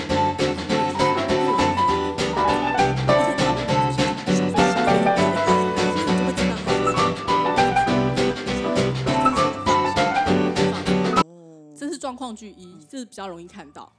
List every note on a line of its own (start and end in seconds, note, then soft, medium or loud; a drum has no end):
0.09 0.38 F#2 medium
0.09 0.29 D3 medium
0.09 0.29 A3 medium
0.09 0.29 C4 medium
0.09 0.29 F#4 medium
0.09 0.29 A4 medium
0.09 brush sweep soft
0.09 kick soft
0.09 snare soft
0.38 0.68 E2 medium
0.38 0.50 D3 medium
0.38 0.50 A3 medium
0.38 0.50 C4 medium
0.38 0.50 F#4 medium
0.38 0.50 A4 medium
0.38 kick soft
0.38 snare medium
0.38 hi-hat pedal soft
0.57 snare soft
0.69 0.98 F#2 medium
0.69 0.89 D3 medium
0.69 0.89 A3 medium
0.69 0.89 C4 medium
0.69 0.89 F#4 medium
0.69 0.89 A4 medium
0.69 brush sweep medium
0.69 kick soft
0.69 snare soft
0.95 1.28 G2 medium
0.95 1.10 D3 medium
0.95 1.10 A3 medium
0.95 0.98 A#5 medium
0.95 kick soft
0.95 snare medium
0.95 hi-hat pedal medium
0.99 1.10 C4 medium
0.99 1.10 F#4 medium
0.99 1.10 A4 medium
0.99 1.46 B5 medium
1.15 1.56 F#3 medium
1.15 1.56 C4 medium
1.15 1.56 E4 medium
1.15 snare soft
1.28 1.58 A2 medium
1.28 1.48 D3 medium
1.28 1.49 A3 medium
1.28 1.49 C4 medium
1.28 1.49 F#4 medium
1.28 1.49 A4 medium
1.28 brush sweep soft
1.28 kick soft
1.28 snare soft
1.48 1.59 B5 medium
1.58 1.87 F#2 medium
1.58 1.69 D3 medium
1.58 1.69 A3 medium
1.58 1.70 C4 medium
1.58 1.70 F#4 medium
1.58 1.70 A4 medium
1.58 1.76 A5 medium
1.58 kick soft
1.58 snare medium
1.58 hi-hat pedal medium
1.77 2.06 B5 medium
1.77 snare soft
1.87 2.17 E2 medium
1.87 2.08 E3 medium
1.87 2.08 B3 medium
1.87 2.08 D4 medium
1.87 2.08 G4 medium
1.87 brush sweep soft
1.87 kick soft
1.87 snare soft
2.18 2.47 D2 medium
2.18 2.29 E3 medium
2.18 2.29 B3 medium
2.18 2.30 D4 medium
2.18 2.30 G4 medium
2.18 kick soft
2.18 snare medium
2.18 hi-hat pedal medium
2.33 2.54 G3 medium
2.33 2.54 D4 medium
2.33 2.55 F#4 medium
2.33 2.35 A#5 medium
2.33 snare soft
2.38 2.48 B5 medium
2.44 2.77 B1 medium
2.44 2.68 E3 medium
2.44 2.68 B3 medium
2.44 2.68 D4 medium
2.44 2.47 G#5 medium
2.44 brush sweep soft
2.44 kick soft
2.44 snare soft
2.49 2.68 G4 medium
2.49 2.65 A5 loud
2.62 2.64 G#5 medium
2.67 2.78 A5 medium
2.74 3.07 C2 medium
2.74 2.89 E3 medium
2.74 2.89 B3 medium
2.74 2.77 F#5 medium
2.74 kick soft
2.74 snare medium
2.74 hi-hat pedal medium
2.79 2.89 D4 medium
2.79 2.89 G4 medium
2.79 3.07 G5 medium
2.96 snare soft
3.07 3.37 D2 medium
3.07 3.28 D3 medium
3.07 4.23 F#3 medium
3.07 3.28 A3 medium
3.07 4.23 C4 soft
3.07 3.28 C4 medium
3.07 4.24 E4 medium
3.07 3.28 F#4 medium
3.07 3.28 A4 medium
3.07 3.66 D5 loud
3.07 brush sweep soft
3.07 kick soft
3.07 snare soft
3.38 3.67 B1 loud
3.38 3.49 D3 medium
3.38 3.49 A3 medium
3.38 3.49 C4 medium
3.38 3.49 F#4 medium
3.38 3.50 A4 medium
3.38 kick soft
3.38 snare medium
3.38 hi-hat pedal medium
3.56 snare soft
3.68 3.97 C2 medium
3.68 3.88 D3 medium
3.68 3.88 A3 medium
3.68 3.88 C4 medium
3.68 3.88 F#4 medium
3.68 3.88 A4 medium
3.68 brush sweep medium
3.68 kick soft
3.68 snare soft
3.98 4.15 D2 medium
3.98 4.09 D3 medium
3.98 4.09 A3 medium
3.98 4.09 C4 medium
3.98 4.09 F#4 medium
3.98 4.09 A4 medium
3.98 kick soft
3.98 snare medium
3.98 hi-hat pedal medium
4.16 muted upright bass stroke soft
4.16 snare soft
4.26 4.57 G2 medium
4.26 4.47 D3 medium
4.26 4.47 F#3 medium
4.26 4.47 B3 medium
4.26 4.47 D4 medium
4.26 4.47 G4 medium
4.26 brush sweep soft
4.26 kick soft
4.26 snare soft
4.54 4.86 A2 medium
4.54 4.68 D3 medium
4.54 4.68 F#3 medium
4.54 4.68 B3 medium
4.54 4.68 D4 medium
4.54 4.69 G4 medium
4.54 4.57 G#5 medium
4.54 kick soft
4.54 snare medium
4.54 hi-hat pedal medium
4.58 4.75 F5 medium
4.58 4.75 A5 loud
4.75 5.15 A3 medium
4.75 5.15 B3 medium
4.75 5.15 F#4 medium
4.75 4.87 F5 medium
4.75 4.88 A5 medium
4.75 snare soft
4.86 5.04 B2 medium
4.86 5.07 D3 medium
4.86 5.07 F#3 medium
4.86 5.07 B3 medium
4.86 5.07 D4 medium
4.86 5.07 G4 medium
4.86 5.04 D5 medium
4.86 5.05 G5 medium
4.86 brush sweep soft
4.86 kick soft
4.86 snare soft
5.05 5.17 D5 medium
5.05 5.17 G5 medium
5.05 muted upright bass stroke soft
5.16 5.46 G2 medium
5.16 5.28 D3 medium
5.16 5.28 F#3 medium
5.16 5.28 B3 medium
5.16 5.28 D4 medium
5.16 5.28 G4 medium
5.16 5.34 B4 medium
5.16 5.34 E5 medium
5.16 kick soft
5.16 snare medium
5.16 hi-hat pedal medium
5.35 5.46 B4 medium
5.35 5.47 E5 medium
5.35 snare soft
5.46 5.76 F#2 medium
5.46 5.67 B2 medium
5.46 5.67 F#3 medium
5.46 6.62 A3 soft
5.46 5.67 A3 medium
5.46 6.63 D4 soft
5.46 5.67 D4 medium
5.46 6.63 F#4 medium
5.46 5.67 F#4 medium
5.46 6.35 B4 loud
5.46 brush sweep soft
5.46 kick soft
5.46 snare soft
5.76 6.06 F2 medium
5.76 5.88 B2 medium
5.76 5.88 F#3 medium
5.76 5.88 A3 medium
5.76 5.88 D4 medium
5.76 5.88 F#4 medium
5.76 kick soft
5.76 snare medium
5.76 hi-hat pedal medium
5.95 snare soft
6.07 6.36 E2 medium
6.07 6.27 B2 medium
6.07 6.27 F#3 medium
6.07 6.27 A3 medium
6.07 6.27 D4 medium
6.07 6.27 F#4 medium
6.07 brush sweep medium
6.07 kick soft
6.07 snare soft
6.37 6.66 D2 medium
6.37 6.48 B2 medium
6.37 6.48 F#3 medium
6.37 6.48 A3 medium
6.37 6.48 D4 medium
6.37 6.48 F#4 medium
6.37 kick soft
6.37 snare medium
6.37 hi-hat pedal medium
6.56 snare soft
6.66 6.96 B1 medium
6.66 6.87 B2 medium
6.66 6.87 E3 medium
6.66 6.88 G3 medium
6.66 6.87 B3 medium
6.66 6.89 D4 soft
6.66 6.87 D4 medium
6.66 6.89 F#4 medium
6.66 6.87 G4 medium
6.66 brush sweep soft
6.66 kick soft
6.66 snare soft
6.87 6.97 E6 medium
6.94 7.14 G1 medium
6.94 7.07 B2 medium
6.94 7.08 E3 medium
6.94 7.08 B3 medium
6.94 7.08 D4 medium
6.94 7.08 G4 medium
6.94 6.96 C#6 medium
6.94 kick soft
6.94 snare medium
6.94 hi-hat pedal medium
6.98 7.27 D6 loud
7.15 muted upright bass stroke soft
7.15 snare soft
7.27 7.56 A1 medium
7.27 7.47 B2 medium
7.27 7.47 E3 medium
7.27 7.47 B3 medium
7.27 7.47 D4 medium
7.27 7.47 G4 medium
7.27 7.45 B5 medium
7.27 brush sweep medium
7.27 kick soft
7.27 snare soft
7.44 7.55 G3 soft
7.44 7.55 D4 soft
7.44 7.55 F#4 medium
7.44 7.57 A5 medium
7.56 7.86 B1 loud
7.56 7.67 B2 medium
7.56 7.68 E3 medium
7.56 7.68 B3 medium
7.56 7.68 D4 medium
7.56 7.68 G4 medium
7.56 7.74 G5 loud
7.56 kick soft
7.56 snare medium
7.56 hi-hat pedal medium
7.71 7.73 F#5 medium
7.75 8.62 G5 medium
7.75 snare soft
7.86 8.16 C2 medium
7.86 8.07 C3 medium
7.86 8.07 G3 medium
7.86 8.08 B3 medium
7.86 8.07 B3 medium
7.86 8.08 D4 soft
7.86 8.09 E4 medium
7.86 8.07 E4 medium
7.86 8.07 G4 medium
7.86 brush sweep soft
7.86 kick soft
7.86 snare soft
8.16 8.33 A1 loud
8.16 8.27 C3 medium
8.16 8.28 G3 medium
8.16 8.28 B3 medium
8.16 8.28 E4 medium
8.16 8.28 G4 medium
8.16 kick soft
8.16 snare medium
8.16 hi-hat pedal medium
8.35 snare soft
8.46 8.63 B1 medium
8.46 8.66 C3 medium
8.46 8.66 G3 medium
8.46 8.66 B3 medium
8.46 8.67 E4 medium
8.46 8.67 G4 medium
8.46 brush sweep medium
8.46 kick soft
8.46 snare soft
8.64 8.75 B3 soft
8.64 8.75 D4 soft
8.64 8.75 E4 medium
8.64 muted upright bass stroke soft
8.75 9.05 C2 medium
8.75 8.87 C3 medium
8.75 8.87 G3 medium
8.75 8.87 B3 medium
8.75 8.87 E4 medium
8.75 8.87 G4 medium
8.75 kick soft
8.75 snare medium
8.75 hi-hat pedal medium
8.95 snare soft
9.06 9.35 D2 medium
9.06 9.26 D3 medium
9.06 9.52 F#3 medium
9.06 9.27 A3 medium
9.06 9.52 C4 soft
9.06 9.26 C4 medium
9.06 9.52 E4 medium
9.06 9.27 F#4 medium
9.06 9.27 A4 medium
9.06 brush sweep soft
9.06 kick soft
9.06 snare soft
9.25 9.36 E6 loud
9.33 9.65 G2 medium
9.33 9.47 D3 medium
9.33 9.47 A3 medium
9.33 9.47 C4 medium
9.33 9.35 C#6 medium
9.33 kick soft
9.33 snare medium
9.33 hi-hat pedal medium
9.37 9.47 F#4 medium
9.37 9.48 A4 medium
9.37 9.66 D6 loud
9.65 9.95 F#2 medium
9.65 9.86 D3 medium
9.65 9.86 A3 medium
9.65 9.86 C4 medium
9.65 9.86 F#4 medium
9.65 9.86 A4 medium
9.65 9.84 B5 medium
9.65 brush sweep soft
9.65 kick soft
9.65 snare soft
9.85 9.96 A5 medium
9.95 10.13 A2 medium
9.95 10.07 D3 medium
9.95 10.07 A3 medium
9.95 10.08 C4 medium
9.95 10.08 F#4 medium
9.95 10.08 A4 medium
9.95 10.14 F5 medium
9.95 kick soft
9.95 snare medium
9.95 hi-hat pedal medium
10.11 10.13 F#5 medium
10.11 muted upright bass stroke soft
10.11 snare soft
10.16 11.02 G5 medium
10.25 10.43 G2 medium
10.25 10.46 D3 medium
10.25 10.46 F#3 medium
10.25 10.47 A3 medium
10.25 10.48 B3 soft
10.25 10.46 B3 medium
10.25 10.46 D4 medium
10.25 10.48 F#4 medium
10.25 10.47 G4 medium
10.25 brush sweep soft
10.25 kick soft
10.25 snare soft
10.44 muted upright bass stroke soft
10.55 10.85 F#2 medium
10.55 10.67 D3 medium
10.55 10.67 F#3 medium
10.55 10.67 B3 medium
10.55 10.67 D4 medium
10.55 10.67 G4 medium
10.55 kick soft
10.55 snare medium
10.55 hi-hat pedal medium
10.74 snare soft
10.85 11.03 E2 medium
10.85 11.05 D3 medium
10.85 11.06 F#3 medium
10.85 11.06 B3 medium
10.85 11.06 D4 medium
10.85 11.06 G4 medium
10.85 brush sweep soft
10.85 kick soft
10.85 snare soft
11.04 11.15 A3 soft
11.04 11.15 B3 soft
11.04 11.15 F#4 medium
11.04 muted upright bass stroke soft
11.04 snare soft
11.13 11.22 D2 medium
11.13 11.22 D3 medium
11.13 11.22 F#3 medium
11.13 11.22 B3 medium
11.13 11.15 D#6 medium
11.13 kick soft
11.13 snare medium
11.13 hi-hat pedal medium
11.17 11.22 D4 medium
11.17 11.22 G4 medium
11.17 11.22 B5 medium
11.17 11.22 E6 loud